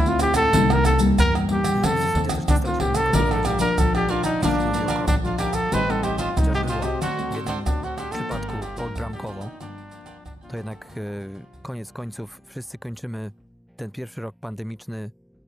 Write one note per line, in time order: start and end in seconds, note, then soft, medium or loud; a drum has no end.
0.00 0.44 D2 medium
0.00 0.51 C3 medium
0.06 0.49 A3 medium
0.06 0.49 C4 medium
0.06 0.50 E4 medium
0.06 0.21 F4 medium
0.06 pandeiro soft
0.06 maracas soft
0.19 0.35 G4 medium
0.19 pandeiro medium
0.19 tamborim medium
0.19 maracas medium
0.19 surdo soft
0.34 0.74 A4 medium
0.34 pandeiro medium
0.34 tamborim medium
0.34 maracas medium
0.34 surdo soft
0.53 1.09 C2 loud
0.53 1.15 C3 medium
0.53 0.97 G3 medium
0.53 0.97 A#3 medium
0.53 0.98 D#4 medium
0.53 pandeiro medium
0.53 maracas medium
0.53 surdo medium
0.70 0.85 A#4 medium
0.70 pandeiro soft
0.70 tamborim medium
0.70 maracas soft
0.85 1.01 A4 medium
0.85 pandeiro medium
0.85 tamborim medium
0.85 maracas medium
0.85 surdo soft
0.99 1.44 G3 medium
0.99 1.45 A#3 medium
0.99 1.45 D#4 medium
0.99 pandeiro medium
0.99 maracas medium
0.99 surdo soft
1.18 1.74 E2 medium
1.18 1.80 G2 medium
1.18 1.34 A#4 loud
1.18 pandeiro medium
1.18 tamborim medium
1.18 maracas medium
1.18 surdo medium
1.35 pandeiro soft
1.35 tamborim medium
1.35 maracas soft
1.49 1.70 G3 soft
1.49 1.70 A#3 soft
1.49 1.70 D#4 soft
1.49 1.86 G4 medium
1.49 pandeiro medium
1.64 pandeiro medium
1.64 tamborim medium
1.64 maracas medium
1.84 2.11 F2 medium
1.84 2.46 F2 medium
1.84 2.03 D#3 medium
1.84 2.03 A3 medium
1.84 2.03 C4 medium
1.84 2.22 A4 loud
1.84 pandeiro medium
1.84 tamborim medium
1.84 maracas medium
1.84 surdo medium
2.01 pandeiro soft
2.01 maracas soft
2.15 2.45 D#2 medium
2.15 2.46 D#3 medium
2.15 2.46 A3 medium
2.15 2.47 C4 medium
2.15 pandeiro medium
2.29 pandeiro medium
2.29 tamborim medium
2.29 maracas medium
2.29 surdo soft
2.48 2.78 D2 medium
2.48 3.11 C3 medium
2.48 2.56 D4 medium
2.48 pandeiro medium
2.48 tamborim medium
2.48 maracas medium
2.48 surdo loud
2.65 3.09 D#3 medium
2.65 3.09 A3 medium
2.65 3.09 C4 medium
2.65 2.80 F4 medium
2.65 pandeiro soft
2.65 maracas soft
2.80 3.10 C2 medium
2.80 2.97 G4 medium
2.80 pandeiro medium
2.80 tamborim medium
2.80 surdo soft
2.95 3.15 A4 medium
2.95 pandeiro medium
2.95 tamborim medium
2.95 maracas medium
2.95 surdo soft
3.13 3.69 A#1 loud
3.13 3.75 A#2 medium
3.13 3.44 F3 medium
3.13 3.44 D4 medium
3.13 3.43 A#4 medium
3.13 3.33 A#4 medium
3.13 3.44 D5 medium
3.13 3.45 F5 medium
3.13 3.45 A5 medium
3.13 pandeiro medium
3.13 maracas medium
3.13 surdo medium
3.31 3.47 A4 medium
3.31 pandeiro soft
3.31 tamborim medium
3.31 maracas soft
3.44 3.60 G4 medium
3.44 3.59 A#4 soft
3.44 3.59 D5 soft
3.44 3.59 F5 medium
3.44 3.60 A5 medium
3.44 pandeiro medium
3.44 tamborim medium
3.44 maracas medium
3.44 surdo soft
3.59 4.04 F3 medium
3.59 4.04 A3 medium
3.59 4.05 D4 medium
3.59 3.70 A#4 medium
3.59 3.80 A#4 medium
3.59 3.70 D5 medium
3.59 3.70 F5 medium
3.59 3.70 A5 medium
3.59 pandeiro medium
3.59 maracas medium
3.59 surdo soft
3.78 4.33 A#1 medium
3.78 4.40 F2 medium
3.78 3.95 A4 medium
3.78 pandeiro medium
3.78 tamborim medium
3.78 maracas medium
3.78 surdo medium
3.95 4.12 G4 medium
3.95 4.08 D5 soft
3.95 4.09 F5 soft
3.95 4.10 A5 soft
3.95 pandeiro soft
3.95 tamborim medium
3.95 maracas soft
4.08 4.37 F3 soft
4.08 4.37 A3 soft
4.08 4.37 D4 soft
4.08 4.23 F4 medium
4.08 4.24 A#4 medium
4.08 4.25 D5 medium
4.08 4.24 F5 medium
4.08 4.23 A5 medium
4.08 pandeiro medium
4.24 4.40 D#4 medium
4.24 4.42 D5 soft
4.24 4.41 F5 soft
4.24 4.40 A5 soft
4.24 pandeiro medium
4.24 tamborim medium
4.24 maracas medium
4.43 4.71 A#1 loud
4.43 5.04 A#2 medium
4.43 4.70 F3 medium
4.43 4.70 A3 medium
4.43 4.70 D4 medium
4.43 5.04 D4 medium
4.43 4.72 A#4 medium
4.43 4.73 D5 medium
4.43 4.74 F5 medium
4.43 4.75 A5 medium
4.43 pandeiro medium
4.43 tamborim medium
4.43 maracas medium
4.43 surdo medium
4.60 pandeiro soft
4.60 maracas soft
4.73 5.05 F3 soft
4.73 5.05 A3 medium
4.73 5.05 D4 medium
4.73 4.88 A#4 soft
4.73 4.88 D5 medium
4.73 4.89 F5 soft
4.73 4.89 A5 medium
4.73 pandeiro medium
4.73 maracas medium
4.88 4.99 A#4 medium
4.88 5.00 D5 medium
4.88 5.00 F5 medium
4.88 5.00 A5 medium
4.88 pandeiro medium
4.88 tamborim medium
4.88 maracas medium
4.88 surdo soft
5.06 5.63 A#1 medium
5.06 5.68 F2 medium
5.06 5.15 D4 medium
5.06 pandeiro medium
5.06 tamborim medium
5.06 maracas medium
5.06 surdo loud
5.24 5.67 F3 medium
5.24 5.67 A3 medium
5.24 5.68 D4 medium
5.24 5.38 F4 medium
5.24 5.38 D5 soft
5.24 5.39 F5 soft
5.24 5.39 A5 soft
5.24 pandeiro soft
5.24 maracas soft
5.38 5.55 G4 medium
5.38 5.70 A#4 medium
5.38 5.71 D5 medium
5.38 5.71 F5 medium
5.38 5.71 A5 medium
5.38 pandeiro medium
5.38 tamborim medium
5.38 maracas medium
5.38 surdo soft
5.53 5.75 A4 medium
5.53 pandeiro medium
5.53 tamborim medium
5.53 maracas medium
5.53 surdo soft
5.71 6.27 A1 loud
5.71 6.33 A2 medium
5.71 5.83 G3 medium
5.71 5.83 C4 medium
5.71 5.83 D#4 medium
5.71 6.02 G4 medium
5.71 5.92 B4 medium
5.71 6.03 C5 medium
5.71 6.04 D#5 medium
5.71 6.05 A5 medium
5.71 pandeiro medium
5.71 maracas medium
5.71 surdo medium
5.89 6.32 G3 soft
5.89 6.32 C4 soft
5.89 6.33 D#4 medium
5.89 6.05 A4 medium
5.89 pandeiro soft
5.89 tamborim medium
5.89 maracas soft
6.03 6.18 G4 medium
6.03 6.17 G4 medium
6.03 6.18 C5 medium
6.03 6.18 D#5 medium
6.03 6.19 A5 medium
6.03 pandeiro medium
6.03 tamborim medium
6.03 maracas medium
6.03 surdo soft
6.18 6.39 F4 medium
6.18 6.29 G4 medium
6.18 6.29 C5 medium
6.18 6.29 D#5 medium
6.18 6.29 A5 medium
6.18 pandeiro medium
6.18 maracas medium
6.18 surdo soft
6.37 6.92 C2 medium
6.37 6.98 A2 medium
6.37 6.67 G3 medium
6.37 6.67 C4 medium
6.37 6.68 D#4 medium
6.37 6.54 D#4 medium
6.37 pandeiro medium
6.37 tamborim medium
6.37 maracas medium
6.37 surdo loud
6.54 6.62 G4 medium
6.54 6.68 C5 soft
6.54 6.69 D#5 soft
6.54 6.69 A5 soft
6.54 pandeiro soft
6.54 tamborim medium
6.54 maracas soft
6.68 6.84 F4 medium
6.68 6.84 G4 medium
6.68 6.84 C5 medium
6.68 6.83 D#5 medium
6.68 6.83 A5 medium
6.68 pandeiro medium
6.68 maracas medium
6.82 7.11 A3 medium
6.82 7.11 C4 medium
6.82 7.12 F#4 medium
6.82 7.00 G4 medium
6.82 7.00 C5 soft
6.82 7.00 D#5 soft
6.82 7.00 A5 soft
6.82 pandeiro medium
6.82 tamborim medium
6.82 maracas medium
7.01 7.29 D2 medium
7.01 7.63 D3 medium
7.01 7.32 D4 medium
7.01 7.36 F#4 medium
7.01 7.33 A4 medium
7.01 7.33 C5 medium
7.01 7.34 F#5 medium
7.01 pandeiro medium
7.01 tamborim medium
7.01 maracas medium
7.01 surdo medium
7.19 7.61 A3 medium
7.19 7.62 C4 medium
7.19 7.62 F#4 medium
7.19 pandeiro soft
7.19 maracas soft
7.32 7.47 D4 soft
7.32 7.47 A4 medium
7.32 7.48 C5 medium
7.32 7.48 F#5 medium
7.32 pandeiro medium
7.47 7.58 D4 medium
7.47 7.58 A4 medium
7.47 7.58 C5 medium
7.47 7.59 F#5 medium
7.47 pandeiro medium
7.47 tamborim medium
7.47 maracas medium
7.47 surdo soft
7.66 8.22 D2 medium
7.66 8.28 A2 medium
7.66 8.09 A3 medium
7.66 8.10 C4 medium
7.66 7.85 D4 medium
7.66 8.10 F#4 medium
7.66 pandeiro medium
7.66 tamborim medium
7.66 maracas medium
7.66 surdo loud
7.83 7.99 F#4 medium
7.83 7.97 A4 soft
7.83 7.98 C5 soft
7.83 7.98 F#5 medium
7.83 pandeiro soft
7.83 maracas soft
7.97 8.29 D4 medium
7.97 8.13 G4 medium
7.97 8.29 A4 medium
7.97 8.30 C5 medium
7.97 8.30 F#5 medium
7.97 pandeiro medium
7.97 tamborim medium
7.97 maracas medium
8.11 8.41 F3 medium
8.11 8.41 A#3 medium
8.11 8.41 D4 medium
8.11 8.32 A4 loud
8.11 pandeiro medium
8.11 tamborim medium
8.11 maracas medium
8.11 surdo soft
8.31 8.86 G1 loud
8.31 8.92 G2 medium
8.31 8.61 F4 medium
8.31 8.50 A#4 medium
8.31 8.62 A#4 medium
8.31 8.62 D5 medium
8.31 8.63 G5 medium
8.31 pandeiro medium
8.31 maracas medium
8.31 surdo medium
8.48 8.64 A4 medium
8.48 pandeiro soft
8.48 tamborim medium
8.48 maracas soft
8.62 8.77 F4 soft
8.62 8.77 G4 medium
8.62 8.77 A#4 soft
8.62 8.78 D5 medium
8.62 8.78 G5 medium
8.62 pandeiro medium
8.62 tamborim medium
8.62 maracas medium
8.62 surdo soft
8.77 9.21 F3 medium
8.77 9.22 A#3 medium
8.77 9.22 D4 medium
8.77 8.88 F4 medium
8.77 8.99 A#4 loud
8.77 8.88 A#4 medium
8.77 8.88 D5 medium
8.77 8.88 G5 medium
8.77 pandeiro medium
8.77 maracas medium
8.77 surdo soft
8.96 9.51 G1 medium
8.96 9.57 D3 medium
8.96 9.12 A4 medium
8.96 pandeiro medium
8.96 tamborim medium
8.96 maracas medium
8.96 surdo loud
9.13 9.27 G4 medium
9.13 9.26 A#4 soft
9.13 9.27 D5 soft
9.13 9.27 G5 soft
9.13 pandeiro soft
9.13 tamborim medium
9.13 maracas soft
9.26 9.54 F3 medium
9.26 9.54 A#3 medium
9.26 9.55 D4 medium
9.26 9.42 F4 medium
9.26 9.44 F4 medium
9.26 9.42 A#4 medium
9.26 9.42 D5 medium
9.26 9.41 G5 medium
9.26 pandeiro medium
9.26 maracas medium
9.41 9.59 D#4 medium
9.41 9.59 A#4 soft
9.41 9.58 D5 soft
9.41 9.58 G5 medium
9.41 pandeiro medium
9.41 tamborim medium
9.41 maracas medium
9.60 9.88 G1 loud
9.60 10.21 G2 medium
9.60 9.79 F3 medium
9.60 9.79 A#3 medium
9.60 9.79 D4 medium
9.60 10.21 D4 medium
9.60 9.90 F4 medium
9.60 9.91 A#4 medium
9.60 9.91 D5 medium
9.60 9.92 G5 medium
9.60 pandeiro medium
9.60 tamborim medium
9.60 maracas medium
9.60 surdo medium
9.78 pandeiro soft
9.78 maracas soft
9.91 10.35 F3 medium
9.91 10.35 A#3 medium
9.91 10.36 D4 medium
9.91 10.05 F4 soft
9.91 10.05 A#4 soft
9.91 10.05 D5 medium
9.91 10.05 G5 medium
9.91 pandeiro medium
9.91 maracas medium
10.06 10.16 F4 medium
10.06 10.16 A#4 medium
10.06 10.17 D5 medium
10.06 10.16 G5 medium
10.06 pandeiro medium
10.06 tamborim medium
10.06 maracas medium
10.06 surdo soft
10.25 10.80 G1 medium
10.25 10.86 D3 medium
10.25 10.33 D4 medium
10.25 pandeiro medium
10.25 tamborim medium
10.25 maracas medium
10.25 surdo loud
10.41 10.85 F3 medium
10.41 10.85 A#3 medium
10.41 10.85 D4 medium
10.41 10.59 F4 medium
10.41 10.54 A#4 soft
10.41 10.55 D5 medium
10.41 10.55 G5 soft
10.41 pandeiro soft
10.41 maracas soft
10.54 10.87 F4 medium
10.54 10.73 G4 medium
10.54 10.87 A#4 medium
10.54 10.87 D5 medium
10.54 10.88 G5 medium
10.54 pandeiro medium
10.54 tamborim medium
10.54 maracas medium
10.71 10.88 A4 medium
10.71 pandeiro medium
10.71 tamborim medium
10.71 maracas medium
10.71 surdo soft
10.88 11.44 G1 loud
10.88 11.51 G2 medium
10.88 11.33 F3 medium
10.88 11.33 A#3 medium
10.88 11.33 D4 medium
10.88 11.18 F4 medium
10.88 11.19 A#4 medium
10.88 11.09 A#4 medium
10.88 11.20 D5 medium
10.88 11.20 G5 medium
10.88 pandeiro medium
10.88 maracas medium
10.88 surdo medium
11.07 11.21 A4 medium
11.07 pandeiro soft
11.07 tamborim medium
11.07 maracas soft
11.19 11.33 F4 soft
11.19 11.82 F4 medium
11.19 11.34 A#4 medium
11.19 11.34 D5 medium
11.19 11.34 G5 medium
11.19 pandeiro medium
11.19 tamborim medium
11.19 maracas medium
11.19 surdo soft
11.35 11.80 F3 medium
11.35 11.80 A#3 medium
11.35 11.80 D4 medium
11.35 11.45 F4 medium
11.35 11.45 A#4 medium
11.35 11.46 D5 medium
11.35 11.46 G5 medium
11.35 pandeiro medium
11.35 maracas medium
11.35 surdo soft
11.53 12.09 G1 medium
11.53 12.15 D3 medium
11.53 pandeiro medium
11.53 tamborim medium
11.53 maracas medium
11.53 surdo loud
11.70 11.84 A#4 soft
11.70 11.84 D5 soft
11.70 11.85 G5 soft
11.70 pandeiro soft
11.70 tamborim medium
11.70 maracas soft
11.84 12.28 F3 soft
11.84 12.28 A#3 medium
11.84 12.29 D4 medium
11.84 12.00 F4 medium
11.84 12.21 F4 medium
11.84 12.00 A#4 medium
11.84 11.99 D5 medium
11.84 11.98 G5 medium
11.84 pandeiro medium
11.84 maracas medium
11.99 12.16 A#4 soft
11.99 12.16 D5 soft
11.99 12.15 G5 soft
11.99 pandeiro medium
11.99 tamborim medium
11.99 maracas medium
12.18 12.46 G1 loud
12.18 12.79 G2 medium
12.18 12.48 F4 medium
12.18 13.15 G4 medium
12.18 12.48 A#4 medium
12.18 12.49 D5 medium
12.18 12.50 G5 medium
12.18 pandeiro medium
12.18 tamborim medium
12.18 maracas medium
12.18 surdo medium
12.34 12.77 F3 medium
12.34 12.78 A#3 medium
12.34 12.78 D4 medium
12.34 pandeiro soft
12.34 maracas soft
12.49 12.62 F4 soft
12.49 12.63 A#4 medium
12.49 12.63 D5 medium
12.49 12.64 G5 medium
12.49 pandeiro medium
12.63 12.74 F4 medium
12.63 12.74 A#4 medium
12.63 12.75 D5 medium
12.63 12.75 G5 medium
12.63 pandeiro medium
12.63 tamborim medium
12.63 maracas medium
12.63 surdo soft
12.82 13.37 G1 medium
12.82 13.44 D3 medium
12.82 13.10 F3 medium
12.82 13.09 A#3 medium
12.82 13.10 D4 medium
12.82 pandeiro medium
12.82 tamborim medium
12.82 maracas medium
12.82 surdo loud
12.99 13.12 A#4 soft
12.99 13.13 D5 soft
12.99 13.14 G5 soft
12.99 pandeiro soft
12.99 maracas soft
13.13 13.41 F3 medium
13.13 13.41 A#3 medium
13.13 13.41 D4 medium
13.13 13.45 F4 medium
13.13 13.45 A#4 medium
13.13 13.46 D5 medium
13.13 13.46 G5 medium
13.13 pandeiro medium
13.13 tamborim medium
13.28 pandeiro medium
13.28 tamborim medium
13.28 maracas medium
13.28 surdo soft